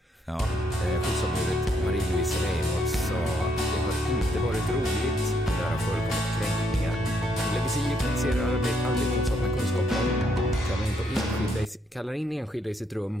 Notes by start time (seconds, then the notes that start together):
0.39 D1 D2 A2 D3 A3 F#4, kick, closed hi-hat
0.70 D1 A2 D3 A3 F#4, closed hi-hat
0.86 D3 A3 F#4
1.01 D1 D2 A2 D3 A3 F#4, closed hi-hat
1.34 D1 A2 D3 A3 F#4, closed hi-hat
1.50 D3 A3 F#4
1.67 D1, kick, closed hi-hat
1.82 D3 A3 F#4
1.97 D1 A2 D3 A3 F#4, closed hi-hat
2.13 D3 A3 F#4
2.30 D1 D2 A2 D3 A3 F#4, closed hi-hat
2.44 D3 A3 F#4
2.61 D1, closed hi-hat
2.78 D3 A3 F#4
2.93 D1 D2 A2 D3 A3 F#4, kick, closed hi-hat
3.25 D1 A2 D3 A3 F#4, closed hi-hat
3.40 D3 A3 F#4
3.56 D1 D2 A2 D3 A3 F#4, closed hi-hat
3.89 D1 A2 D3 A3 F#4, closed hi-hat
4.05 D3 A3 F#4
4.21 D1, kick, closed hi-hat
4.36 D3 A3 F#4
4.51 A1 A2 D3 A3 F#4, closed hi-hat
4.68 D3 A3 F#4
4.83 D1 D2 A2 D3 A3 F#4, closed hi-hat
5.00 D3 A3 F#4
5.15 G#1, closed hi-hat
5.30 D3 A3 F#4
5.46 A1 A2 E3 A3 C#4 E4 A4, kick, closed hi-hat
5.78 A1 A3 C#4 E4 A4, closed hi-hat
5.94 A3 C#4 E4 A4
6.09 A1 A2 E3 A3 C#4 E4 A4, closed hi-hat
6.41 A1 A3 C#4 E4 A4, closed hi-hat
6.58 A3 C#4 E4 A4
6.74 A1, kick, closed hi-hat
6.90 A3 C#4 E4 A4
7.04 A1 A3 C#4 E4 A4, closed hi-hat
7.22 A3 C#4 E4 A4
7.36 A1 A2 E3 A3 C#4 E4 A4, closed hi-hat
7.53 A3 C#4 E4 A4
7.68 A1, closed hi-hat
7.84 A3 C#4 E4 A4
7.99 B1 B2 F#3 B3 D4 F#4, kick, closed hi-hat
8.03 B4
8.32 B1 B3 D4 F#4 B4, kick, closed hi-hat
8.47 B3 D4 F#4 B4
8.62 B1 B2 F#3 B3 D4 F#4 B4, closed hi-hat
8.95 B1 B3 D4 F#4 B4, closed hi-hat
9.10 B3 D4 F#4 B4
9.27 B1, kick, closed hi-hat
9.42 B3 D4 F#4 B4
9.57 F#2 B3 D4 F#4 B4, closed hi-hat
9.73 B3 D4 F#4 B4
9.88 B1 B2 F#3 B3 D4 F#4 B4, snare
10.05 B3 D4 F#4 B4, high tom
10.21 B1, mid tom
10.36 B3 D4 F#4 B4, floor tom
10.52 D1 D2 A2 D3, kick, crash
10.84 D2 A2, closed hi-hat
11.14 D1 D2 A2 D3, snare, closed hi-hat
11.46 D1 D2 A2, closed hi-hat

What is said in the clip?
Ja. Eh, skyddsombudet Marie-Louise Reinholdt sa det har inte varit roligt och där har förekommit kränkningar. Hon lägger sig i och kritiserar arbe arbete hon saknar kunskap om. Kallar in, på enskilda i, kallar in enskilda i sitt rum.